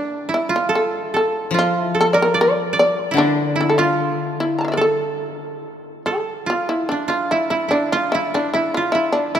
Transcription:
0.00 0.75 A#3 soft
0.00 0.29 D4 medium
0.00 2.31 D4 medium
0.00 0.28 E4 medium
0.29 0.55 E4 medium
0.34 0.51 E4 medium
0.49 1.54 F4 medium
0.56 0.72 F4 medium
0.69 1.13 A4 medium
0.75 1.12 A4 medium
1.14 1.94 A4 medium
1.14 1.53 A4 medium
1.51 3.96 F3 soft
1.51 3.17 F4 medium
1.59 1.80 F4 medium
1.80 1.94 E4 medium
1.95 2.20 A4 medium
2.01 2.12 A4 medium
2.13 3.98 A#4 medium
2.13 2.17 D5 medium
2.22 2.38 A#4 medium
2.34 2.73 D5 medium
2.41 2.76 D5 medium
2.73 4.33 D5 medium
2.79 3.03 D5 medium
3.03 3.15 A#4 medium
3.11 5.61 D3 medium
3.11 3.55 E4 medium
3.17 5.59 D4 medium
3.17 3.55 D4 medium
3.56 3.85 E4 medium
3.61 3.71 E4 medium
3.69 3.76 A4 medium
3.78 4.35 F4 medium
3.78 5.97 F4 medium
4.40 4.72 E4 medium
4.59 4.64 A5 soft
4.59 4.72 A#5 soft
4.65 4.82 E5 soft
4.65 4.68 F5 soft
4.72 4.88 A#4 soft
4.72 4.81 D5 soft
4.77 6.06 A4 medium
4.81 6.02 A4 medium
6.06 6.44 A4 medium
6.06 7.97 A4 medium
6.46 7.08 F4 medium
6.46 6.68 F4 medium
6.69 6.88 E4 medium
6.89 7.08 D4 medium
6.89 7.71 D4 medium
7.08 7.38 F4 medium
7.08 7.29 F4 medium
7.31 7.49 E4 medium
7.31 7.50 E4 medium
7.50 7.70 E4 medium
7.50 7.68 E4 medium
7.68 7.91 D4 medium
7.68 8.34 D4 medium
7.68 7.99 E4 soft
7.92 8.11 F4 medium
7.92 8.21 F4 medium
8.12 8.31 E4 medium
8.12 8.54 E4 medium
8.34 9.40 D4 medium
8.34 8.53 D4 medium
8.54 8.73 E4 medium
8.54 8.83 E4 medium
8.74 8.92 F4 medium
8.74 9.01 F4 medium
8.92 9.12 E4 medium
8.92 9.35 E4 medium
9.12 9.32 D4 medium
9.35 9.40 E4 medium

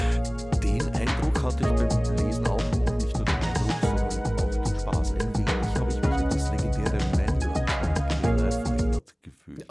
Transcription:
0.00 0.27 A#1 loud
0.00 1.59 A#2 medium
0.00 1.59 A#3 medium
0.00 1.59 G#4 medium
0.00 1.60 C#5 medium
0.00 1.60 F5 medium
0.12 shaker medium
0.25 0.49 G#1 medium
0.25 shaker loud
0.39 shaker medium
0.53 0.89 G#1 loud
0.53 kick loud
0.53 shaker medium
0.67 shaker medium
0.80 cross-stick loud
0.80 shaker medium
0.94 1.06 A#1 medium
0.94 shaker medium
1.08 kick medium
1.08 clap loud
1.08 shaker medium
1.22 1.34 A#1 medium
1.22 shaker medium
1.35 1.59 C#2 loud
1.35 cross-stick loud
1.35 shaker loud
1.50 shaker medium
1.63 1.87 A#1 loud
1.63 3.52 A#2 medium
1.63 1.70 A3 medium
1.63 3.52 G#4 medium
1.63 3.52 C#5 medium
1.63 3.53 D#5 medium
1.63 kick loud
1.63 shaker medium
1.70 3.55 A#3 medium
1.77 shaker medium
1.90 2.38 A#1 loud
1.90 shaker loud
2.04 shaker medium
2.18 kick medium
2.18 shaker medium
2.32 shaker medium
2.45 2.69 G#1 medium
2.45 cross-stick loud
2.45 shaker loud
2.59 snare medium
2.59 shaker medium
2.73 2.85 A#1 medium
2.73 kick loud
2.73 shaker medium
2.87 3.11 A#1 medium
2.87 cross-stick medium
2.87 shaker medium
3.00 shaker medium
3.15 3.26 G#1 loud
3.15 shaker medium
3.28 3.40 C#2 medium
3.28 3.42 F#5 medium
3.28 kick medium
3.28 clap loud
3.28 shaker medium
3.42 3.69 A#5 medium
3.42 snare medium
3.42 shaker soft
3.55 3.68 A#1 loud
3.55 cross-stick loud
3.55 open hi-hat medium
3.55 shaker loud
3.70 3.96 G#5 medium
3.70 snare medium
3.70 shaker medium
3.82 4.19 G#1 loud
3.82 5.45 G#3 medium
3.82 5.45 D#4 medium
3.82 5.45 A#4 medium
3.82 5.45 B4 medium
3.82 5.46 F#5 medium
3.82 kick loud
3.82 shaker medium
3.97 shaker medium
4.10 shaker loud
4.25 4.60 G#1 loud
4.25 shaker medium
4.38 kick loud
4.38 shaker medium
4.52 shaker medium
4.66 4.89 F#1 medium
4.66 shaker loud
4.79 shaker medium
4.93 5.29 F#1 loud
4.93 kick loud
4.93 shaker medium
5.07 shaker medium
5.20 cross-stick loud
5.20 shaker medium
5.35 5.46 G#1 loud
5.35 shaker medium
5.48 6.03 G#3 medium
5.48 6.03 D#4 medium
5.48 6.04 A#4 medium
5.48 6.03 B4 medium
5.48 6.04 F#5 medium
5.48 kick medium
5.48 clap loud
5.48 shaker medium
5.63 5.74 G#1 medium
5.63 shaker medium
5.75 6.00 B1 medium
5.75 cross-stick medium
5.75 shaker medium
5.90 shaker medium
6.03 6.27 C#2 loud
6.03 8.19 C#3 medium
6.03 8.20 C#4 medium
6.03 8.20 B4 medium
6.03 7.55 D#5 medium
6.03 6.11 F5 medium
6.03 kick loud
6.03 shaker medium
6.12 8.24 F#5 medium
6.17 shaker medium
6.31 6.78 C#2 loud
6.31 shaker loud
6.45 shaker medium
6.58 kick loud
6.58 shaker medium
6.72 shaker medium
6.86 7.10 B1 medium
6.86 cross-stick loud
6.86 shaker medium
6.99 snare medium
6.99 shaker medium
7.13 7.26 C#2 loud
7.13 kick loud
7.13 shaker medium
7.28 7.52 C#2 medium
7.28 cross-stick medium
7.28 shaker medium
7.41 7.55 G#5 medium
7.41 shaker medium
7.55 7.67 B1 medium
7.55 7.68 D#5 medium
7.55 shaker medium
7.68 8.20 F5 medium
7.68 kick medium
7.68 clap loud
7.68 shaker medium
7.83 7.94 D#2 loud
7.83 shaker medium
7.96 8.20 C#2 medium
7.96 cross-stick loud
7.96 shaker medium
8.10 snare medium
8.10 shaker medium
8.23 8.60 A#1 loud
8.23 8.99 A#2 medium
8.23 8.99 A#3 medium
8.23 8.99 G#4 medium
8.23 8.99 C#5 medium
8.23 8.99 F5 medium
8.23 kick loud
8.23 shaker medium
8.38 shaker medium
8.51 shaker loud
8.65 8.99 A#1 medium
8.65 shaker medium
8.78 kick medium
8.78 shaker medium
8.93 shaker medium

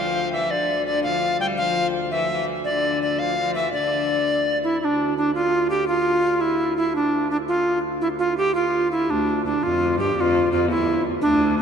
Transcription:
0.00 0.50 D2 medium
0.00 0.34 F3 medium
0.00 0.32 F5 medium
0.33 0.53 E3 medium
0.33 0.52 E5 medium
0.51 4.79 D2 medium
0.51 0.87 D3 medium
0.51 0.86 D5 medium
0.86 1.07 D3 medium
0.86 1.03 D5 medium
1.03 1.40 F3 medium
1.03 1.38 F5 medium
1.40 1.61 G3 medium
1.40 1.46 G5 medium
1.57 2.13 F3 medium
1.57 1.87 F5 loud
2.11 2.30 E3 medium
2.11 2.45 E5 medium
2.32 2.48 E3 medium
2.65 3.23 D3 medium
2.65 2.99 D5 medium
3.02 3.20 D5 medium
3.19 3.38 F3 medium
3.19 3.54 F5 medium
3.38 3.58 F3 medium
3.54 3.74 E3 medium
3.54 3.72 E5 medium
3.73 4.59 D3 medium
3.73 4.59 D5 medium
4.64 4.80 E4 medium
4.81 9.08 D2 medium
4.81 5.14 D4 medium
4.81 4.86 E4 medium
5.17 5.34 D4 medium
5.35 5.68 F4 loud
5.70 5.87 G4 loud
5.88 6.42 F4 loud
6.41 6.76 E4 loud
6.77 6.94 E4 medium
6.96 7.29 D4 medium
7.31 7.37 D4 medium
7.48 7.79 F4 loud
8.01 8.07 E4 medium
8.19 8.36 F4 medium
8.38 8.54 G4 loud
8.55 8.88 F4 medium
8.91 9.12 E4 medium
9.09 9.42 D2 medium
9.09 11.62 D2 medium
9.09 9.44 D4 medium
9.45 9.53 D2 medium
9.45 9.65 D4 medium
9.63 10.00 F2 medium
9.63 9.98 F4 medium
9.98 10.15 G2 medium
9.98 10.16 G4 medium
10.16 10.49 F2 medium
10.16 10.22 G4 medium
10.21 10.51 F4 loud
10.51 10.70 F2 medium
10.51 10.68 F4 medium
10.68 11.04 E2 medium
10.68 11.03 E4 medium
11.22 11.62 D2 medium
11.22 11.55 D4 medium
11.58 11.62 D4 medium

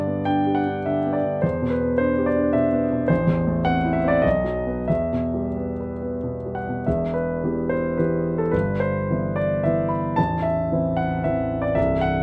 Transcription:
0.00 1.40 G2 soft
0.00 0.19 D3 soft
0.00 0.25 D5 medium
0.07 0.38 B3 soft
0.25 0.58 D4 soft
0.25 0.55 G5 medium
0.47 0.78 G4 soft
0.55 0.85 F#5 medium
0.67 0.98 D4 soft
0.86 1.17 D3 soft
0.86 1.15 E5 medium
1.05 1.36 B3 soft
1.13 1.43 D5 medium
1.23 1.43 D3 soft
1.42 3.06 E2 soft
1.42 1.71 C5 medium
1.62 1.92 B2 soft
1.70 1.99 B4 medium
1.81 2.10 B3 soft
1.98 2.28 D4 soft
1.98 2.26 C5 medium
2.18 2.47 G4 soft
2.26 2.54 D5 medium
2.36 2.66 D4 soft
2.53 2.84 B2 soft
2.53 3.09 E5 medium
2.73 3.02 B3 soft
2.92 3.10 B2 soft
3.08 4.21 A1 medium
3.08 3.64 C5 medium
3.27 3.57 E2 soft
3.47 3.77 A3 soft
3.65 3.97 C4 soft
3.65 3.94 F#5 medium
3.84 4.16 E4 soft
3.93 4.09 E5 medium
4.04 4.25 C4 soft
4.04 4.24 D5 medium
4.22 4.86 B1 medium
4.22 4.88 D#5 medium
4.44 4.80 F#3 soft
4.66 4.87 B3 soft
4.66 4.87 B4 soft
4.88 6.82 E2 soft
4.88 6.55 E5 medium
5.12 5.48 B2 soft
5.34 5.70 G3 soft
5.57 5.93 B3 soft
5.80 6.16 B4 soft
6.02 6.37 B3 soft
6.23 6.58 B2 soft
6.46 6.79 G3 soft
6.55 6.86 F#5 medium
6.69 6.87 B2 soft
6.86 8.50 E1 soft
6.86 8.51 E2 soft
6.86 7.15 E5 soft
7.14 7.71 B4 medium
7.44 7.95 E3 soft
7.44 7.96 B3 soft
7.44 7.96 G4 soft
7.69 7.98 C5 medium
7.97 8.50 E3 soft
7.97 8.50 B3 soft
7.97 8.50 G4 soft
7.97 8.39 B4 medium
8.38 8.53 A4 medium
8.51 10.13 G1 soft
8.51 10.13 G2 soft
8.51 8.80 B4 medium
8.80 9.36 C5 medium
9.10 9.61 E3 soft
9.10 9.61 B3 soft
9.10 9.61 E4 soft
9.36 9.64 D5 medium
9.64 10.14 E3 soft
9.64 10.15 B3 soft
9.64 10.15 E4 soft
9.64 9.91 E5 medium
9.89 10.17 B5 medium
10.16 11.73 A0 soft
10.16 11.73 A1 soft
10.16 10.44 A5 medium
10.42 10.97 E5 medium
10.72 11.21 E3 soft
10.72 11.22 C4 soft
10.72 11.22 E4 soft
10.97 11.24 F#5 medium
11.24 11.74 E3 soft
11.24 11.74 C4 soft
11.24 11.74 E4 soft
11.24 11.64 E5 medium
11.62 11.76 D5 medium
11.75 12.23 C1 soft
11.75 12.23 C2 soft
11.75 12.03 E5 medium
12.01 12.23 F#5 medium

